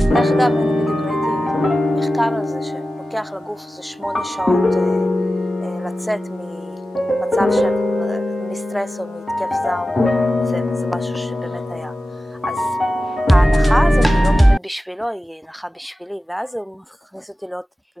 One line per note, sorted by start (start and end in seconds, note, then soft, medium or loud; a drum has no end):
0.00 1.60 D3 medium
0.00 0.10 D#3 medium
0.00 1.56 F3 medium
0.00 1.56 A#3 medium
0.00 1.56 F4 medium
0.00 0.14 G4 medium
0.00 1.56 G4 medium
0.00 1.61 F5 medium
0.00 shaker medium
0.10 1.14 D#3 loud
0.10 1.14 D4 medium
0.10 1.15 G4 medium
0.15 1.16 D5 loud
0.87 1.08 D#6 medium
1.10 1.22 C6 medium
1.23 1.45 A#5 medium
1.46 1.81 G5 medium
1.54 4.45 D#3 medium
1.54 4.47 D4 medium
1.61 4.49 G4 medium
1.61 1.70 E5 medium
1.70 4.53 F5 medium
4.02 4.15 A#5 medium
4.15 4.37 D6 medium
4.39 4.73 A#5 medium
4.47 6.29 F#3 medium
4.47 6.30 F4 medium
4.54 6.32 G#4 medium
4.54 4.63 A4 medium
4.64 6.37 A#4 medium
6.95 7.07 C#5 medium
7.09 7.31 C5 medium
7.32 7.45 A#4 medium
7.40 9.94 G#3 medium
7.40 9.96 G4 medium
7.46 9.98 A#4 medium
7.46 7.55 B4 medium
7.56 10.03 C5 medium
9.27 9.50 A#5 medium
9.51 9.63 G5 medium
9.64 9.86 F5 medium
9.87 10.04 D#5 medium
9.96 12.87 B2 medium
9.96 12.88 A#3 medium
10.02 12.90 C#5 medium
10.02 12.19 D#5 medium
12.44 12.56 C#6 medium
12.57 12.79 A#5 medium
12.80 13.15 F#5 medium
13.17 13.51 D#5 medium
13.27 14.36 D#1 loud
13.27 14.31 D3 medium
13.27 14.30 D#3 medium
13.27 14.57 F3 medium
13.27 14.57 A#3 medium
13.27 14.57 F4 medium
13.27 14.57 G4 medium
13.27 14.32 G4 medium
13.27 kick loud
13.27 shaker medium
13.32 13.69 D#5 medium
13.32 14.33 F5 medium
13.53 shaker medium
13.64 14.06 D5 medium
13.64 closed hi-hat medium
13.64 shaker soft
14.01 14.42 A#5 loud
14.01 cross-stick loud
14.01 shaker medium
14.24 shaker soft
14.39 14.57 F1 loud
14.39 14.57 G5 medium
14.39 kick medium
14.39 closed hi-hat medium
14.39 shaker soft